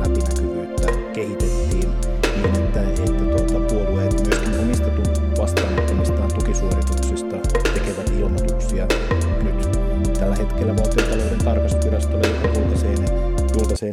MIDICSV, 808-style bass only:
0, 0, Header, 1, 2, 480
1, 0, Start_track
1, 0, Tempo, 416667
1, 1615, Time_signature, 4, 2, 24, 8
1, 15855, End_track
2, 0, Start_track
2, 0, Title_t, "808-style bass"
2, 0, Program_c, 0, 38
2, 55, Note_on_c, 0, 36, 104
2, 516, Note_off_c, 0, 36, 0
2, 896, Note_on_c, 0, 29, 105
2, 1126, Note_off_c, 0, 29, 0
2, 1616, Note_on_c, 0, 28, 111
2, 1855, Note_on_c, 0, 40, 102
2, 1872, Note_off_c, 0, 28, 0
2, 1969, Note_off_c, 0, 40, 0
2, 1975, Note_on_c, 0, 28, 107
2, 2782, Note_off_c, 0, 28, 0
2, 2815, Note_on_c, 0, 40, 107
2, 3045, Note_off_c, 0, 40, 0
2, 3054, Note_on_c, 0, 26, 111
2, 3170, Note_off_c, 0, 26, 0
2, 3175, Note_on_c, 0, 28, 106
2, 3414, Note_on_c, 0, 43, 100
2, 3432, Note_off_c, 0, 28, 0
2, 3529, Note_off_c, 0, 43, 0
2, 3534, Note_on_c, 0, 28, 112
2, 3775, Note_on_c, 0, 40, 105
2, 3792, Note_off_c, 0, 28, 0
2, 3889, Note_off_c, 0, 40, 0
2, 3894, Note_on_c, 0, 28, 107
2, 4495, Note_on_c, 0, 43, 99
2, 4512, Note_off_c, 0, 28, 0
2, 4723, Note_off_c, 0, 43, 0
2, 4734, Note_on_c, 0, 28, 114
2, 5214, Note_on_c, 0, 40, 104
2, 5231, Note_off_c, 0, 28, 0
2, 5334, Note_on_c, 0, 28, 103
2, 5352, Note_off_c, 0, 40, 0
2, 5449, Note_off_c, 0, 28, 0
2, 5454, Note_on_c, 0, 38, 117
2, 5800, Note_off_c, 0, 38, 0
2, 5814, Note_on_c, 0, 38, 110
2, 6295, Note_on_c, 0, 41, 101
2, 6312, Note_off_c, 0, 38, 0
2, 6474, Note_on_c, 0, 38, 101
2, 6492, Note_off_c, 0, 41, 0
2, 6646, Note_off_c, 0, 38, 0
2, 6655, Note_on_c, 0, 38, 107
2, 6885, Note_off_c, 0, 38, 0
2, 6895, Note_on_c, 0, 38, 113
2, 7010, Note_off_c, 0, 38, 0
2, 7015, Note_on_c, 0, 38, 108
2, 7255, Note_on_c, 0, 41, 98
2, 7272, Note_off_c, 0, 38, 0
2, 7369, Note_off_c, 0, 41, 0
2, 7374, Note_on_c, 0, 29, 116
2, 7720, Note_off_c, 0, 29, 0
2, 7736, Note_on_c, 0, 36, 103
2, 8196, Note_off_c, 0, 36, 0
2, 8575, Note_on_c, 0, 29, 110
2, 9036, Note_off_c, 0, 29, 0
2, 9295, Note_on_c, 0, 28, 117
2, 9534, Note_on_c, 0, 40, 103
2, 9552, Note_off_c, 0, 28, 0
2, 9649, Note_off_c, 0, 40, 0
2, 9655, Note_on_c, 0, 28, 105
2, 10461, Note_off_c, 0, 28, 0
2, 10494, Note_on_c, 0, 40, 108
2, 10725, Note_off_c, 0, 40, 0
2, 10735, Note_on_c, 0, 26, 110
2, 10847, Note_off_c, 0, 26, 0
2, 10854, Note_on_c, 0, 28, 108
2, 11094, Note_on_c, 0, 43, 101
2, 11112, Note_off_c, 0, 28, 0
2, 11209, Note_off_c, 0, 43, 0
2, 11214, Note_on_c, 0, 28, 117
2, 11454, Note_on_c, 0, 40, 100
2, 11471, Note_off_c, 0, 28, 0
2, 11568, Note_off_c, 0, 40, 0
2, 11574, Note_on_c, 0, 28, 107
2, 12174, Note_on_c, 0, 43, 99
2, 12191, Note_off_c, 0, 28, 0
2, 12403, Note_off_c, 0, 43, 0
2, 12415, Note_on_c, 0, 28, 111
2, 12895, Note_on_c, 0, 40, 102
2, 12912, Note_off_c, 0, 28, 0
2, 13014, Note_on_c, 0, 28, 103
2, 13032, Note_off_c, 0, 40, 0
2, 13129, Note_off_c, 0, 28, 0
2, 13135, Note_on_c, 0, 38, 115
2, 13480, Note_off_c, 0, 38, 0
2, 13494, Note_on_c, 0, 38, 108
2, 13974, Note_on_c, 0, 41, 103
2, 13992, Note_off_c, 0, 38, 0
2, 14154, Note_on_c, 0, 38, 99
2, 14171, Note_off_c, 0, 41, 0
2, 14325, Note_off_c, 0, 38, 0
2, 14334, Note_on_c, 0, 38, 113
2, 14565, Note_off_c, 0, 38, 0
2, 14574, Note_on_c, 0, 38, 110
2, 14687, Note_off_c, 0, 38, 0
2, 14694, Note_on_c, 0, 38, 110
2, 14935, Note_on_c, 0, 41, 103
2, 14952, Note_off_c, 0, 38, 0
2, 15049, Note_off_c, 0, 41, 0
2, 15055, Note_on_c, 0, 29, 118
2, 15401, Note_off_c, 0, 29, 0
2, 15414, Note_on_c, 0, 36, 105
2, 15855, Note_off_c, 0, 36, 0
2, 15855, End_track
0, 0, End_of_file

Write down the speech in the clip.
läpinäkyvyyttä kehitettiin niin, että, että tuota, puolueet myöskin omista tu- vastaanottamistaan tukisuorituksista tekevät ilmoituksia nyt tällä hetkellä valtiotalouden tarkastusvirastolle, joka julkaisee ne, julkaisee